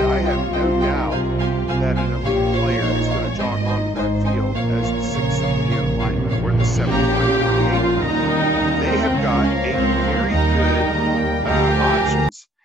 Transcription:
Already playing: C2 C3 G4 D#5
0.24 F4 C5 C#5 D#5 G5
0.53 C2 C3 C5 D#5 G5
0.81 A#4 C5 D#5 G5
0.92 D#4
1.10 C2 C3 F4 G#4 C5 F5 G#5
1.39 G4 C5 F5 G#5
1.67 C2 C3 G#4 C5 F5 G#5
1.96 C5 F5 G#5
2.24 A#1 A#2 G4 C#5 F5
2.53 F4 C#5 F5
2.81 A#1 A#2 D#4 C#5 F5
3.10 C#5 F5
3.26 C#4
3.38 G#1 G#2 C4 C5 D#5 G#5
3.65 D#4 C5 D#5 G#5
3.96 G#1 G#2 D#4 C5 D#5 G#5
4.25 C4 C5 D#5 G#5
4.54 A#1 A#2 A#3 C#5 F5
4.62 A#2
4.70 A#2
4.83 A#2 C#5 F5
4.93 A#2
5.01 A#2
5.09 A#2
5.13 A#1 A#2 C#3 C#5 F5
5.24 A#2
5.32 A#2
5.38 A#2 F5
5.44 A#2 C#5
5.55 A#2
5.63 A#2
5.71 A#1 A#2 C#5 F5
5.78 A#2
5.87 A#2
5.94 A#2
6.00 A#2 C3 C#5 F5
6.09 A#2
6.16 A#2
6.24 A#2
6.29 A#1 A#2 C#5 F5
6.39 A#2
6.47 A#2
6.54 A#2
6.60 A#2 C#5 F5
6.68 A#2
6.76 A#2
6.86 A#1 A#2 F3 C#4 F4 G4 C#5 F5 G5 A#5, tam-tam
7.16 A#4 F5
7.44 A#1 A#2 F4 C5 C#5 A#5
7.73 F4 A#4 F5
8.01 D#2 G3 A#3 D#4 G4 A#4 D#5 G5 A#5
8.30 A#4 G5
8.57 D#2 D#3 G4 D#5 A#5
8.87 C4 A#4 C5 G5
9.14 C#2 F3 C#4 A#4 C#5 F5
9.43 C#4 A#4 C#5 F5
9.71 C#2 C4 C5 C#5 F5
9.99 A#4 C#5 F5
10.17 A#3 A#4
10.28 D#2 G3 D#4 G4 A#4 D#5 A#5
10.32 G5
10.57 A#3 A#4 G5
10.61 G5
10.87 D#2 G#3 G4 D#5 A#5
11.16 G3 A#4 G5
11.44 D2 F3 A#3 G4 G#4 A#4 F5 G5 G#5 A#5
11.73 C4 A#4 D5 G#5
12.00 D2 A#3 G#4 F5 A#5

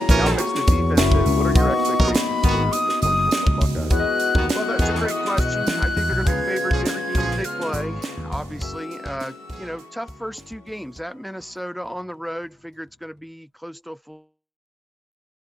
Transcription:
Already playing: A#3 E4 F#4 G#4 C#5 A#5
0.09 A#1 E3 C#4 A#4, kick, closed hi-hat, tambourine
0.25 snare
0.38 C#6, closed hi-hat, tambourine
0.55 snare
0.67 E2, kick, closed hi-hat, tambourine
0.96 F#1 C#4 E4 F#4 A#4 E5 C#6, snare, closed hi-hat, tambourine
1.12 kick
1.26 C#2, open hi-hat, tambourine
1.55 B1 A#3 B3 D#4 F#4 D#5 C#6, kick, closed hi-hat, tambourine
1.85 closed hi-hat, tambourine
1.99 A#1 F#3 D#4 A#4, kick
2.08 A#5
2.13 B5, snare, closed hi-hat, tambourine
2.43 G#1 D#3 B3 F#4, kick, closed hi-hat, tambourine
2.72 D#6, closed hi-hat, tambourine
2.89 snare
3.02 F#1 D#6, closed hi-hat, tambourine
3.31 snare, closed hi-hat, tambourine
3.46 C#2, kick
3.61 C#2, kick, open hi-hat, tambourine
3.76 D#2
3.90 E2 E3 G#3 B3 E4 F#4 G#4 C#5 D#5 F#6, kick, closed hi-hat, tambourine
3.99 D#5
4.20 closed hi-hat, tambourine
4.35 D#2 D#3 B3 F#4, kick
4.49 F#6, snare, closed hi-hat, tambourine
4.78 E2 D#3 B3 G#4, kick, closed hi-hat, tambourine
4.95 snare
5.08 D#6, closed hi-hat
5.25 snare
5.37 B2 F#6, kick, closed hi-hat, tambourine
5.67 E3, snare, closed hi-hat, tambourine
5.83 kick
5.96 E2, open hi-hat, tambourine
6.11 B1
6.25 C#2 C#3 B3 C#4 F4 G#4 B4 F5 G#6, kick, closed hi-hat, tambourine
6.56 closed hi-hat, tambourine
6.71 B1 F3 C#4 G#4, kick
6.86 G#6, snare, closed hi-hat, tambourine
7.15 A#1 F3 C#4 G#4, kick, closed hi-hat, tambourine
7.31 snare
7.44 F6, closed hi-hat, tambourine
7.61 snare
7.73 G#1 C#6, closed hi-hat, tambourine
8.02 snare, closed hi-hat, tambourine
8.17 D#2
8.32 F#1, kick, open hi-hat, tambourine
8.46 F1
8.61 F#1 E3 F#3 C#4 F#4 G#4 A#4 E5 E6, kick, closed hi-hat, tambourine
8.91 closed hi-hat, tambourine
9.05 F#1 E3 C#4 G#4, kick
9.20 E6, snare, closed hi-hat, tambourine
9.49 A#1 E3 C#4 G#4, kick, closed hi-hat, tambourine
9.79 C#6, closed hi-hat, tambourine
10.08 C#2, kick, closed hi-hat, tambourine
10.31 C6
10.37 F#1 C#4 E4 F#4 A#4 E5 C#6, snare, closed hi-hat, tambourine
10.52 kick
10.66 A#1, open hi-hat, tambourine
10.82 A#1
10.96 B1 B2 D#3 A#3 B3 D#4 F#4 C#5 B5, kick, high tom, tambourine
11.04 D#5
11.11 high tom
11.25 high tom, tambourine
11.39 A#1 D#3 B3 F#4, high tom
11.55 mid tom, tambourine
11.70 mid tom
11.83 G#1 D#3 B3 F#4, mid tom
11.99 mid tom
12.14 mid tom
12.29 mid tom
12.43 F#1, mid tom, tambourine
12.58 mid tom
12.72 floor tom, tambourine
12.87 C#2, floor tom
13.02 G#1, floor tom, tambourine
13.16 A#1, floor tom

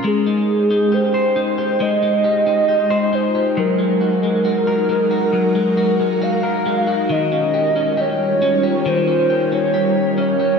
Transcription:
Already playing: C#4 F4 A#4
0.02 G#3 D#4 C5 G5
0.07 G#4
0.26 D#4
0.70 D#4
0.92 G4 C5
1.14 C5
1.36 D#4
1.58 G4
1.79 G#3 F4 D#5
2.03 D#4
2.24 G4
2.47 D#4
2.69 G4
2.90 C5
3.13 D#4 C5
3.35 G4
3.57 F#3 F#4 A#4
3.79 G#3
4.01 F#4
4.23 G#3
4.45 F#4
4.67 A#4
4.89 G#3
5.11 F#4
5.33 F#3
5.55 G#3
5.77 F#4
6.00 G#3
6.22 F#4 F5
6.43 A#4
6.66 G#3
6.87 F#4
7.09 D#3 G3 C#4 F4 A#4 D#5
7.32 C#4
7.54 G4
7.76 C#4
7.97 G4 C#5
8.42 C#4
8.63 G4
8.86 D#3 C5
9.08 C#4
9.30 G4
9.52 C#4 C#5
9.74 G4
10.18 C#4 C#5
10.40 G4

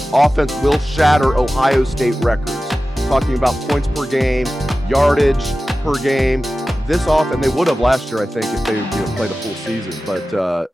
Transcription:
Already playing: D3 F3 A3 C4 E4 G4 A4 C5 G5 E6
0.00 tambourine
0.14 closed hi-hat, tambourine
0.24 kick, closed hi-hat, tambourine
0.48 A3 C4 E4 G4, open hi-hat, tambourine
0.63 A1, closed hi-hat, tambourine
0.73 kick, clap, closed hi-hat, tambourine
0.88 closed hi-hat
0.98 F2 A3 C4 E4 G4, open hi-hat, tambourine
1.13 closed hi-hat, tambourine
1.22 D#1 A#3 D4 F4 G4 D5, kick, closed hi-hat, tambourine
1.38 closed hi-hat
1.48 D#1, open hi-hat, tambourine
1.62 closed hi-hat, tambourine
1.72 kick, clap, closed hi-hat, tambourine
1.87 A#1
1.97 open hi-hat, tambourine
2.12 closed hi-hat, tambourine
2.22 A#1, kick, closed hi-hat, tambourine
2.47 A#3 D4 F4 G4, open hi-hat, tambourine
2.62 closed hi-hat, tambourine
2.71 kick, clap, closed hi-hat, tambourine
2.96 A#1 A#3 D4 F4 G4, open hi-hat, tambourine
3.11 D#1, closed hi-hat, tambourine
3.21 A#3 D4 F4 G4, kick, closed hi-hat, tambourine
3.36 D#1, closed hi-hat
3.46 D#1, open hi-hat, tambourine
3.58 F5, open hi-hat, tambourine
3.71 kick, clap, closed hi-hat, tambourine
3.86 A#1
3.96 open hi-hat, tambourine
4.10 closed hi-hat, tambourine
4.21 kick, closed hi-hat, tambourine
4.45 A#3 D4 F4 G4, open hi-hat, tambourine
4.60 G1, closed hi-hat, tambourine
4.70 kick, clap, closed hi-hat, tambourine
4.95 D#2 A#3 D4 F4 G4, open hi-hat, tambourine
5.10 closed hi-hat, tambourine
5.19 D#1 A#3 D4 F4 G4, kick, closed hi-hat, tambourine
5.34 closed hi-hat
5.45 D#1, open hi-hat, tambourine
5.59 closed hi-hat, tambourine
5.69 kick, clap, closed hi-hat, tambourine
5.84 A#1
5.94 open hi-hat, tambourine
6.09 closed hi-hat, tambourine
6.19 A#1, kick, closed hi-hat, tambourine
6.43 A#3 D4 F4 G4, open hi-hat, tambourine
6.58 closed hi-hat, tambourine
6.68 kick, clap, closed hi-hat, tambourine
6.93 A#1 A#3 D4 F4 G4, open hi-hat, tambourine
7.08 D#1, closed hi-hat, tambourine
7.17 A#3 D4 F4 G4, closed hi-hat, tambourine
7.33 D#1, closed hi-hat
7.43 D#1, open hi-hat, tambourine
7.58 open hi-hat, tambourine
7.67 clap, closed hi-hat, tambourine
7.82 A#1
7.92 open hi-hat, tambourine
8.07 closed hi-hat, tambourine
8.17 closed hi-hat, tambourine
8.32 closed hi-hat
8.42 A#3 D4 F4 G4, open hi-hat, tambourine
8.57 D#1, closed hi-hat, tambourine
8.66 clap, closed hi-hat, high tom, tambourine
8.81 high tom
8.91 A#1 A#3 D4 F4 G4, open hi-hat, tambourine
9.06 D#2, closed hi-hat, mid tom, tambourine
9.16 F2 F3 A3 C4 E4 G4 C5 D5, tambourine, downlifter
9.42 tambourine
9.56 tambourine
9.66 C5, tambourine
9.91 tambourine
10.01 E5
10.06 tambourine
10.16 C5, tambourine
10.30 G4

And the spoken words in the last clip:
offense will shatter Ohio State records. Talking about points per game, yardage per game. This off, and they would have last year, I think, if they you know played a full season. But uh,